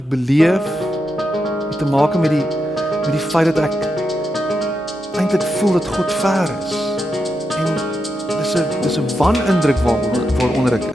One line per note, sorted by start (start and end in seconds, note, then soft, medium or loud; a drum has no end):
0.39 0.71 G#3 medium
0.39 shaker soft
0.66 2.22 D#3 medium
0.66 shaker medium
0.80 2.29 F#3 medium
0.80 shaker soft
0.93 shaker soft
1.08 shaker soft
1.18 2.76 D#4 medium
1.18 shaker medium
1.33 1.96 G#3 medium
1.33 shaker soft
1.44 3.02 C#4 medium
1.44 shaker soft
1.61 shaker soft
1.72 shaker medium
1.87 shaker soft
1.97 2.29 G#3 medium
1.97 shaker soft
2.13 shaker soft
2.24 3.80 D#3 medium
2.24 shaker medium
2.39 3.87 F#3 medium
2.39 shaker soft
2.51 shaker soft
2.76 4.34 D#4 medium
2.76 shaker medium
2.91 3.54 G#3 medium
2.91 shaker soft
3.02 4.60 C#4 medium
3.02 shaker soft
3.19 shaker soft
3.30 shaker medium
3.45 shaker soft
3.55 3.87 G#3 medium
3.55 shaker soft
3.71 shaker soft
3.82 4.66 D#3 medium
3.82 shaker medium
3.97 4.66 F#3 medium
3.97 shaker soft
4.09 shaker soft
4.24 shaker soft
4.34 5.92 D#4 medium
4.34 shaker medium
4.49 4.66 G#3 medium
4.49 shaker soft
4.61 6.18 C#4 medium
4.61 shaker soft
4.88 shaker medium
5.03 shaker soft
5.14 5.45 G#3 medium
5.14 shaker soft
5.29 shaker soft
5.40 6.96 D#3 medium
5.40 shaker medium
5.54 7.03 F#3 medium
5.54 shaker soft
5.67 shaker soft
5.82 shaker soft
5.92 7.50 D#4 medium
5.92 shaker medium
6.07 6.70 G#3 medium
6.07 shaker soft
6.19 7.76 C#4 medium
6.19 shaker soft
6.35 shaker soft
6.46 shaker medium
6.61 shaker soft
6.71 7.03 G#3 medium
6.71 shaker soft
6.97 8.54 D#3 medium
6.97 shaker medium
7.12 8.61 F#3 medium
7.12 shaker soft
7.25 shaker soft
7.40 shaker soft
7.50 9.12 D#4 medium
7.50 shaker medium
7.65 8.27 G#3 medium
7.65 shaker soft
7.76 9.34 C#4 medium
7.76 shaker soft
7.93 shaker soft
8.05 shaker medium
8.19 shaker soft
8.29 8.61 G#3 medium
8.29 shaker soft
8.45 shaker soft
8.55 8.87 D#3 medium
8.55 shaker medium
8.70 8.87 F#3 medium
8.70 shaker soft
8.81 10.10 G#3 medium
8.81 10.11 B3 medium
8.81 10.11 D#4 medium
8.81 10.12 F#4 medium
8.81 shaker soft
8.85 10.12 A#4 medium
9.09 shaker medium
9.23 9.85 G#3 medium
9.23 udu medium
9.23 shaker soft
9.34 10.92 C#4 medium
9.34 finger snap medium
9.34 shaker soft
9.49 10.92 D#4 medium
9.49 shaker soft
9.62 shaker medium
9.76 udu medium
9.76 shaker soft
9.86 10.19 G#3 medium
9.86 shaker soft
10.03 shaker soft
10.12 10.92 D#3 medium
10.12 10.89 G#3 medium
10.12 10.89 B3 medium
10.12 10.90 D#4 medium
10.12 10.90 F#4 medium
10.12 shaker medium
10.16 10.91 A#4 medium
10.28 10.92 F#3 medium
10.28 udu medium
10.28 shaker soft
10.40 finger snap medium
10.40 shaker soft
10.55 finger snap soft
10.55 shaker soft
10.67 shaker medium
10.81 10.92 G#3 medium
10.81 shaker soft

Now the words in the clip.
ek beleef het te maak met die met die feit dat ek eintlik voel dat God ver is en dis 'n dis 'n wanindruk waar waaronder ek